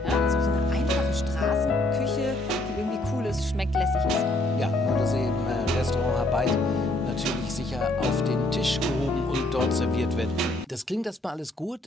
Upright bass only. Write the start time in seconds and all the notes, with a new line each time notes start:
0.08 C#2
1.68 G#1
2.76 E2
3.03 G#2
3.29 C#2
4.09 G#2
4.88 G#1
5.67 F1
6.47 F#1
8.02 B1
9.59 E2